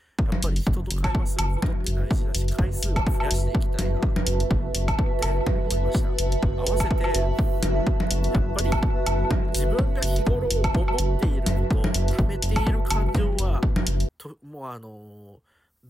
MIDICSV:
0, 0, Header, 1, 4, 480
1, 0, Start_track
1, 0, Key_signature, 3, "minor"
1, 0, Tempo, 480000
1, 186, Time_signature, 4, 2, 24, 8
1, 14087, End_track
2, 0, Start_track
2, 0, Title_t, "Ambient pad"
2, 0, Program_c, 0, 92
2, 185, Note_on_c, 0, 66, 84
2, 263, Note_on_c, 0, 71, 92
2, 463, Note_on_c, 0, 76, 87
2, 1198, Note_on_c, 0, 81, 72
2, 14087, Note_off_c, 0, 66, 0
2, 14087, Note_off_c, 0, 71, 0
2, 14087, Note_off_c, 0, 76, 0
2, 14087, Note_off_c, 0, 81, 0
2, 14087, End_track
3, 0, Start_track
3, 0, Title_t, "Analog synth bass"
3, 0, Program_c, 1, 38
3, 427, Note_on_c, 1, 30, 98
3, 599, Note_off_c, 1, 30, 0
3, 666, Note_on_c, 1, 30, 105
3, 839, Note_off_c, 1, 30, 0
3, 906, Note_on_c, 1, 30, 91
3, 1078, Note_off_c, 1, 30, 0
3, 1385, Note_on_c, 1, 30, 89
3, 1558, Note_off_c, 1, 30, 0
3, 1866, Note_on_c, 1, 30, 77
3, 2038, Note_off_c, 1, 30, 0
3, 2346, Note_on_c, 1, 30, 97
3, 2518, Note_off_c, 1, 30, 0
3, 2586, Note_on_c, 1, 30, 104
3, 2758, Note_off_c, 1, 30, 0
3, 2825, Note_on_c, 1, 30, 96
3, 2998, Note_off_c, 1, 30, 0
3, 3306, Note_on_c, 1, 30, 89
3, 3478, Note_off_c, 1, 30, 0
3, 3785, Note_on_c, 1, 30, 82
3, 3958, Note_off_c, 1, 30, 0
3, 4266, Note_on_c, 1, 30, 94
3, 4439, Note_off_c, 1, 30, 0
3, 4506, Note_on_c, 1, 30, 110
3, 4679, Note_off_c, 1, 30, 0
3, 4746, Note_on_c, 1, 30, 94
3, 4919, Note_off_c, 1, 30, 0
3, 5227, Note_on_c, 1, 30, 89
3, 5399, Note_off_c, 1, 30, 0
3, 5706, Note_on_c, 1, 30, 79
3, 5879, Note_off_c, 1, 30, 0
3, 6186, Note_on_c, 1, 30, 95
3, 6358, Note_off_c, 1, 30, 0
3, 6427, Note_on_c, 1, 30, 109
3, 6599, Note_off_c, 1, 30, 0
3, 6666, Note_on_c, 1, 30, 90
3, 6838, Note_off_c, 1, 30, 0
3, 7145, Note_on_c, 1, 30, 102
3, 7318, Note_off_c, 1, 30, 0
3, 7626, Note_on_c, 1, 30, 100
3, 7798, Note_off_c, 1, 30, 0
3, 8107, Note_on_c, 1, 30, 93
3, 8279, Note_off_c, 1, 30, 0
3, 8347, Note_on_c, 1, 30, 108
3, 8519, Note_off_c, 1, 30, 0
3, 8586, Note_on_c, 1, 30, 91
3, 8758, Note_off_c, 1, 30, 0
3, 9065, Note_on_c, 1, 30, 89
3, 9238, Note_off_c, 1, 30, 0
3, 9545, Note_on_c, 1, 30, 80
3, 9718, Note_off_c, 1, 30, 0
3, 10026, Note_on_c, 1, 30, 98
3, 10198, Note_off_c, 1, 30, 0
3, 10266, Note_on_c, 1, 30, 109
3, 10438, Note_off_c, 1, 30, 0
3, 10505, Note_on_c, 1, 30, 93
3, 10678, Note_off_c, 1, 30, 0
3, 10986, Note_on_c, 1, 30, 91
3, 11158, Note_off_c, 1, 30, 0
3, 11465, Note_on_c, 1, 30, 76
3, 11638, Note_off_c, 1, 30, 0
3, 11945, Note_on_c, 1, 30, 99
3, 12118, Note_off_c, 1, 30, 0
3, 12186, Note_on_c, 1, 30, 106
3, 12358, Note_off_c, 1, 30, 0
3, 12425, Note_on_c, 1, 30, 99
3, 12598, Note_off_c, 1, 30, 0
3, 12906, Note_on_c, 1, 30, 95
3, 13078, Note_off_c, 1, 30, 0
3, 13387, Note_on_c, 1, 30, 77
3, 13559, Note_off_c, 1, 30, 0
3, 13867, Note_on_c, 1, 30, 96
3, 14039, Note_off_c, 1, 30, 0
3, 14087, End_track
4, 0, Start_track
4, 0, Title_t, "Drums"
4, 186, Note_on_c, 9, 36, 111
4, 286, Note_off_c, 9, 36, 0
4, 321, Note_on_c, 9, 64, 87
4, 421, Note_off_c, 9, 64, 0
4, 425, Note_on_c, 9, 46, 90
4, 525, Note_off_c, 9, 46, 0
4, 561, Note_on_c, 9, 46, 37
4, 661, Note_off_c, 9, 46, 0
4, 666, Note_on_c, 9, 36, 115
4, 766, Note_off_c, 9, 36, 0
4, 905, Note_on_c, 9, 46, 91
4, 1005, Note_off_c, 9, 46, 0
4, 1041, Note_on_c, 9, 77, 76
4, 1042, Note_on_c, 9, 36, 62
4, 1042, Note_on_c, 9, 46, 35
4, 1141, Note_off_c, 9, 77, 0
4, 1142, Note_off_c, 9, 36, 0
4, 1142, Note_off_c, 9, 46, 0
4, 1146, Note_on_c, 9, 36, 108
4, 1246, Note_off_c, 9, 36, 0
4, 1385, Note_on_c, 9, 77, 71
4, 1386, Note_on_c, 9, 46, 90
4, 1485, Note_off_c, 9, 77, 0
4, 1486, Note_off_c, 9, 46, 0
4, 1624, Note_on_c, 9, 64, 96
4, 1626, Note_on_c, 9, 36, 118
4, 1724, Note_off_c, 9, 64, 0
4, 1726, Note_off_c, 9, 36, 0
4, 1865, Note_on_c, 9, 46, 89
4, 1965, Note_off_c, 9, 46, 0
4, 2106, Note_on_c, 9, 36, 123
4, 2206, Note_off_c, 9, 36, 0
4, 2346, Note_on_c, 9, 46, 96
4, 2446, Note_off_c, 9, 46, 0
4, 2482, Note_on_c, 9, 46, 37
4, 2582, Note_off_c, 9, 46, 0
4, 2586, Note_on_c, 9, 36, 116
4, 2686, Note_off_c, 9, 36, 0
4, 2826, Note_on_c, 9, 46, 93
4, 2926, Note_off_c, 9, 46, 0
4, 2961, Note_on_c, 9, 36, 63
4, 2961, Note_on_c, 9, 77, 81
4, 2962, Note_on_c, 9, 46, 36
4, 3061, Note_off_c, 9, 36, 0
4, 3061, Note_off_c, 9, 77, 0
4, 3062, Note_off_c, 9, 46, 0
4, 3066, Note_on_c, 9, 36, 112
4, 3166, Note_off_c, 9, 36, 0
4, 3202, Note_on_c, 9, 77, 57
4, 3302, Note_off_c, 9, 77, 0
4, 3307, Note_on_c, 9, 46, 92
4, 3407, Note_off_c, 9, 46, 0
4, 3546, Note_on_c, 9, 36, 123
4, 3646, Note_off_c, 9, 36, 0
4, 3786, Note_on_c, 9, 46, 90
4, 3786, Note_on_c, 9, 64, 94
4, 3886, Note_off_c, 9, 46, 0
4, 3886, Note_off_c, 9, 64, 0
4, 4026, Note_on_c, 9, 36, 118
4, 4126, Note_off_c, 9, 36, 0
4, 4162, Note_on_c, 9, 64, 86
4, 4262, Note_off_c, 9, 64, 0
4, 4265, Note_on_c, 9, 46, 96
4, 4365, Note_off_c, 9, 46, 0
4, 4402, Note_on_c, 9, 46, 38
4, 4502, Note_off_c, 9, 46, 0
4, 4506, Note_on_c, 9, 36, 121
4, 4606, Note_off_c, 9, 36, 0
4, 4746, Note_on_c, 9, 46, 98
4, 4846, Note_off_c, 9, 46, 0
4, 4880, Note_on_c, 9, 77, 81
4, 4882, Note_on_c, 9, 36, 65
4, 4882, Note_on_c, 9, 46, 37
4, 4980, Note_off_c, 9, 77, 0
4, 4982, Note_off_c, 9, 36, 0
4, 4982, Note_off_c, 9, 46, 0
4, 4986, Note_on_c, 9, 36, 114
4, 5086, Note_off_c, 9, 36, 0
4, 5225, Note_on_c, 9, 46, 99
4, 5225, Note_on_c, 9, 77, 79
4, 5325, Note_off_c, 9, 46, 0
4, 5325, Note_off_c, 9, 77, 0
4, 5465, Note_on_c, 9, 64, 92
4, 5466, Note_on_c, 9, 36, 123
4, 5565, Note_off_c, 9, 64, 0
4, 5566, Note_off_c, 9, 36, 0
4, 5705, Note_on_c, 9, 46, 94
4, 5805, Note_off_c, 9, 46, 0
4, 5946, Note_on_c, 9, 36, 120
4, 6046, Note_off_c, 9, 36, 0
4, 6185, Note_on_c, 9, 46, 96
4, 6285, Note_off_c, 9, 46, 0
4, 6321, Note_on_c, 9, 46, 39
4, 6421, Note_off_c, 9, 46, 0
4, 6426, Note_on_c, 9, 36, 114
4, 6526, Note_off_c, 9, 36, 0
4, 6665, Note_on_c, 9, 46, 92
4, 6765, Note_off_c, 9, 46, 0
4, 6801, Note_on_c, 9, 46, 38
4, 6802, Note_on_c, 9, 36, 62
4, 6802, Note_on_c, 9, 77, 80
4, 6901, Note_off_c, 9, 36, 0
4, 6901, Note_off_c, 9, 46, 0
4, 6902, Note_off_c, 9, 77, 0
4, 6906, Note_on_c, 9, 36, 114
4, 7006, Note_off_c, 9, 36, 0
4, 7042, Note_on_c, 9, 77, 56
4, 7142, Note_off_c, 9, 77, 0
4, 7145, Note_on_c, 9, 46, 92
4, 7245, Note_off_c, 9, 46, 0
4, 7386, Note_on_c, 9, 36, 124
4, 7486, Note_off_c, 9, 36, 0
4, 7626, Note_on_c, 9, 46, 93
4, 7626, Note_on_c, 9, 64, 90
4, 7726, Note_off_c, 9, 46, 0
4, 7726, Note_off_c, 9, 64, 0
4, 7866, Note_on_c, 9, 36, 118
4, 7966, Note_off_c, 9, 36, 0
4, 8001, Note_on_c, 9, 64, 78
4, 8101, Note_off_c, 9, 64, 0
4, 8106, Note_on_c, 9, 46, 91
4, 8206, Note_off_c, 9, 46, 0
4, 8242, Note_on_c, 9, 46, 37
4, 8342, Note_off_c, 9, 46, 0
4, 8346, Note_on_c, 9, 36, 113
4, 8446, Note_off_c, 9, 36, 0
4, 8586, Note_on_c, 9, 46, 94
4, 8686, Note_off_c, 9, 46, 0
4, 8721, Note_on_c, 9, 46, 36
4, 8721, Note_on_c, 9, 77, 78
4, 8722, Note_on_c, 9, 36, 61
4, 8821, Note_off_c, 9, 46, 0
4, 8821, Note_off_c, 9, 77, 0
4, 8822, Note_off_c, 9, 36, 0
4, 8826, Note_on_c, 9, 36, 112
4, 8926, Note_off_c, 9, 36, 0
4, 9065, Note_on_c, 9, 46, 97
4, 9065, Note_on_c, 9, 77, 75
4, 9165, Note_off_c, 9, 46, 0
4, 9165, Note_off_c, 9, 77, 0
4, 9306, Note_on_c, 9, 36, 115
4, 9306, Note_on_c, 9, 64, 87
4, 9406, Note_off_c, 9, 36, 0
4, 9406, Note_off_c, 9, 64, 0
4, 9545, Note_on_c, 9, 46, 96
4, 9645, Note_off_c, 9, 46, 0
4, 9786, Note_on_c, 9, 36, 110
4, 9886, Note_off_c, 9, 36, 0
4, 10025, Note_on_c, 9, 46, 93
4, 10125, Note_off_c, 9, 46, 0
4, 10162, Note_on_c, 9, 46, 35
4, 10262, Note_off_c, 9, 46, 0
4, 10266, Note_on_c, 9, 36, 106
4, 10366, Note_off_c, 9, 36, 0
4, 10505, Note_on_c, 9, 46, 91
4, 10605, Note_off_c, 9, 46, 0
4, 10641, Note_on_c, 9, 36, 57
4, 10641, Note_on_c, 9, 46, 35
4, 10641, Note_on_c, 9, 77, 76
4, 10741, Note_off_c, 9, 36, 0
4, 10741, Note_off_c, 9, 46, 0
4, 10741, Note_off_c, 9, 77, 0
4, 10746, Note_on_c, 9, 36, 111
4, 10846, Note_off_c, 9, 36, 0
4, 10881, Note_on_c, 9, 77, 52
4, 10981, Note_off_c, 9, 77, 0
4, 10985, Note_on_c, 9, 46, 90
4, 11085, Note_off_c, 9, 46, 0
4, 11226, Note_on_c, 9, 36, 110
4, 11326, Note_off_c, 9, 36, 0
4, 11463, Note_on_c, 9, 64, 85
4, 11464, Note_on_c, 9, 46, 91
4, 11563, Note_off_c, 9, 64, 0
4, 11564, Note_off_c, 9, 46, 0
4, 11705, Note_on_c, 9, 36, 112
4, 11805, Note_off_c, 9, 36, 0
4, 11841, Note_on_c, 9, 64, 86
4, 11941, Note_off_c, 9, 64, 0
4, 11944, Note_on_c, 9, 46, 89
4, 12044, Note_off_c, 9, 46, 0
4, 12081, Note_on_c, 9, 46, 35
4, 12181, Note_off_c, 9, 46, 0
4, 12186, Note_on_c, 9, 36, 111
4, 12285, Note_off_c, 9, 36, 0
4, 12424, Note_on_c, 9, 46, 90
4, 12524, Note_off_c, 9, 46, 0
4, 12560, Note_on_c, 9, 46, 35
4, 12561, Note_on_c, 9, 36, 59
4, 12561, Note_on_c, 9, 77, 74
4, 12660, Note_off_c, 9, 46, 0
4, 12661, Note_off_c, 9, 36, 0
4, 12661, Note_off_c, 9, 77, 0
4, 12666, Note_on_c, 9, 36, 112
4, 12766, Note_off_c, 9, 36, 0
4, 12905, Note_on_c, 9, 46, 95
4, 12905, Note_on_c, 9, 77, 76
4, 13005, Note_off_c, 9, 46, 0
4, 13005, Note_off_c, 9, 77, 0
4, 13146, Note_on_c, 9, 36, 113
4, 13146, Note_on_c, 9, 64, 91
4, 13246, Note_off_c, 9, 36, 0
4, 13246, Note_off_c, 9, 64, 0
4, 13385, Note_on_c, 9, 46, 90
4, 13485, Note_off_c, 9, 46, 0
4, 13626, Note_on_c, 9, 36, 110
4, 13726, Note_off_c, 9, 36, 0
4, 13761, Note_on_c, 9, 64, 90
4, 13861, Note_off_c, 9, 64, 0
4, 13866, Note_on_c, 9, 46, 93
4, 13966, Note_off_c, 9, 46, 0
4, 14001, Note_on_c, 9, 46, 36
4, 14087, Note_off_c, 9, 46, 0
4, 14087, End_track
0, 0, End_of_file